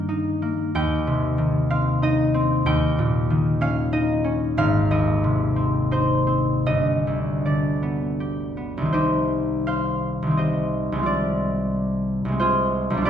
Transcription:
0.00 0.77 G2 medium
0.00 0.77 D#3 soft
0.00 3.02 G3 soft
0.00 0.41 A#3 medium
0.00 2.02 D#5 medium
0.00 0.74 G5 medium
0.09 2.01 D#4 medium
0.42 0.77 A#3 medium
0.75 2.65 D#2 medium
0.75 2.65 G5 loud
1.07 2.69 C3 medium
1.38 2.68 D#3 medium
1.70 2.33 C4 medium
1.70 2.24 F5 medium
2.02 3.92 D#4 medium
2.02 3.91 D#5 medium
2.34 2.69 C4 medium
2.66 4.60 D#2 medium
2.66 4.61 G5 loud
2.99 4.61 A#2 medium
3.30 4.61 D#3 medium
3.61 4.23 C#4 medium
3.61 4.15 F5 loud
3.93 5.90 D#4 medium
3.93 4.90 D#5 medium
4.24 4.60 C#4 medium
4.57 6.70 G#1 medium
4.57 5.14 F5 loud
4.91 6.71 D#2 medium
4.91 6.65 D#5 medium
5.24 6.70 C3 medium
5.56 6.26 C4 soft
5.91 6.70 D#4 medium
5.91 6.70 C5 medium
6.27 6.69 C4 soft
6.66 8.95 G1 medium
6.66 7.96 D#5 medium
7.07 8.96 D2 soft
7.46 8.97 D3 soft
7.46 8.96 D5 medium
7.83 8.56 B3 soft
8.20 8.93 G4 soft
8.57 8.96 B3 soft
8.77 10.21 C2 medium
8.77 10.25 D#3 soft
8.85 10.30 C4 soft
8.93 11.09 D#4 medium
8.93 10.38 G4 medium
8.93 9.67 C5 medium
9.67 10.37 C5 medium
9.67 10.85 F5 medium
10.22 10.91 C2 medium
10.27 11.03 D#3 soft
10.31 10.98 C4 soft
10.37 11.10 G4 soft
10.37 12.38 C5 soft
10.37 11.09 D#5 medium
10.92 12.24 C2 medium
10.92 12.27 G#3 soft
10.99 12.31 C4 soft
10.99 12.40 F4 soft
11.06 13.04 D5 medium
12.25 13.02 C2 medium
12.25 13.03 G#3 soft
12.32 13.05 C4 soft
12.40 13.00 F4 medium
12.40 13.10 G#4 medium
12.40 13.09 C5 medium
12.90 13.10 B1 medium
12.94 13.10 G3 medium
12.94 13.10 D4 medium
13.01 13.10 F4 medium
13.01 13.10 D5 loud
13.06 13.10 B4 medium

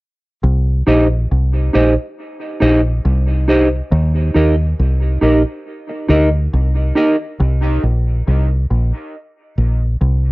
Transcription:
0.44 0.81 C2 loud
0.87 1.25 A#1 medium
0.87 1.06 D#4 medium
0.87 1.06 G4 medium
0.87 1.07 C5 medium
0.87 1.07 D#5 medium
1.31 1.69 C2 medium
1.73 1.95 A#1 medium
1.73 1.93 D#4 medium
1.73 1.93 G4 medium
1.73 1.94 C5 loud
1.73 1.94 D#5 loud
2.60 2.99 A#1 medium
2.60 2.80 D#4 medium
2.60 2.80 G4 medium
2.60 2.80 C5 loud
2.60 2.81 D#5 loud
3.05 3.80 C2 loud
3.48 3.67 D#4 medium
3.48 3.67 G4 medium
3.48 3.68 C5 loud
3.48 3.68 D#5 loud
3.92 4.29 D#2 loud
4.34 4.73 D#2 medium
4.34 4.54 D#4 medium
4.34 4.54 G4 medium
4.34 4.55 A#4 medium
4.34 4.55 D#5 medium
4.79 5.17 C2 medium
5.21 5.43 A#1 medium
5.21 5.41 D#4 medium
5.21 5.41 G4 medium
5.21 5.42 A#4 medium
5.21 5.42 D#5 medium
5.89 muted clean electric guitar stroke soft
6.08 6.47 D2 medium
6.08 6.28 D#4 medium
6.08 6.28 G4 medium
6.08 6.29 A#4 loud
6.08 6.29 D#5 medium
6.53 6.91 C2 loud
6.95 7.15 D#4 medium
6.95 7.15 G4 medium
6.95 7.16 A#4 loud
6.95 7.16 D#5 medium
7.40 7.77 C2 loud
7.83 8.21 A#1 medium
8.28 8.65 C2 medium
8.71 8.91 A#1 medium
9.58 9.95 A#1 medium
10.01 10.31 C2 loud

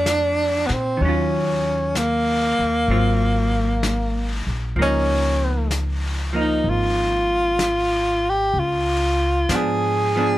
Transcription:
0.00 0.66 F2 medium
0.00 1.00 A3 soft
0.00 0.68 D4 medium
0.00 1.01 D4 soft
0.00 1.01 F4 soft
0.06 brush sweep soft
0.06 snare soft
0.06 hi-hat pedal soft
0.66 0.98 A#2 medium
0.66 0.74 B3 soft
0.66 snare soft
0.73 1.04 C4 medium
0.97 2.56 D#2 medium
0.97 2.87 D#3 soft
0.97 brush sweep soft
1.02 2.89 F#3 soft
1.02 1.99 C#4 medium
1.02 2.91 C#4 soft
1.09 2.90 F4 soft
1.95 4.48 A#3 medium
1.95 brush sweep soft
1.95 snare soft
1.95 hi-hat pedal soft
2.59 2.87 D#2 medium
2.88 4.43 G#1 medium
2.88 4.76 F#3 soft
2.88 4.78 C4 soft
2.88 4.78 F4 soft
2.88 brush sweep soft
3.83 brush sweep soft
3.83 snare soft
3.83 hi-hat pedal soft
4.47 4.74 A#1 medium
4.76 6.60 C#2 medium
4.76 6.32 F3 soft
4.76 6.33 A#3 soft
4.76 brush sweep soft
4.81 5.69 C#4 medium
4.81 6.35 D#4 soft
5.71 brush sweep soft
5.71 snare soft
5.71 hi-hat pedal soft
6.33 8.53 F3 soft
6.33 8.54 A#3 soft
6.33 8.55 D#4 soft
6.40 6.71 D#4 medium
6.64 8.49 G#1 medium
6.64 brush sweep soft
6.69 8.31 F4 medium
7.59 brush sweep soft
7.59 snare soft
7.59 hi-hat pedal soft
8.29 8.60 G4 medium
8.54 9.44 C#2 medium
8.54 brush sweep soft
8.59 9.57 F4 medium
9.49 10.37 G#2 medium
9.49 10.14 F3 soft
9.49 10.16 B3 soft
9.49 10.17 D4 soft
9.49 brush sweep soft
9.49 snare soft
9.49 hi-hat pedal soft
9.55 10.37 G#4 medium
10.16 10.37 F3 soft
10.16 10.37 B3 soft
10.16 10.37 D4 soft

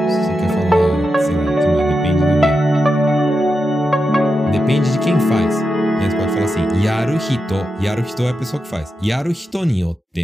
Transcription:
0.00 0.68 F#2 medium
0.00 0.68 E3 medium
0.00 0.68 F#3 medium
0.00 0.68 A3 medium
0.00 0.67 F#4 medium
0.00 0.48 A4 medium
0.00 0.68 E5 medium
0.00 0.71 E5 medium
0.00 0.68 G#5 medium
0.00 0.71 G#5 medium
0.49 0.71 A4 medium
0.71 4.11 D3 medium
0.71 4.11 A3 medium
0.71 4.11 D4 medium
0.71 4.11 F#4 medium
0.71 1.12 A4 loud
0.71 2.00 C#5 loud
0.71 4.11 F#5 medium
0.93 2.21 D4 medium
1.14 1.55 C#5 medium
1.57 2.20 D5 medium
1.79 2.41 F#5 medium
2.21 2.85 D5 medium
2.42 2.83 E5 loud
2.42 3.06 F#5 medium
2.86 3.26 D5 medium
2.86 4.14 D5 medium
3.08 4.12 F#5 medium
3.28 3.92 C#5 medium
3.93 4.13 C#5 medium
3.93 4.14 C#5 medium
4.08 8.80 A3 medium
4.08 8.84 E4 medium
4.14 8.33 F#3 medium
4.14 8.33 A3 medium
4.14 8.33 E4 medium
4.14 8.33 F#4 medium
4.14 8.88 F#4 medium
4.14 8.33 G#4 medium
4.14 5.39 C#5 medium
4.14 8.33 E5 medium
4.20 8.92 G#4 medium

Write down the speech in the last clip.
Se você quer falar, sei lá, que mais? Depende do quê? Depende de quem faz. Né? Você pode falar assim, yaru hito. Yaru hito é a pessoa que faz. Yaru hito ni.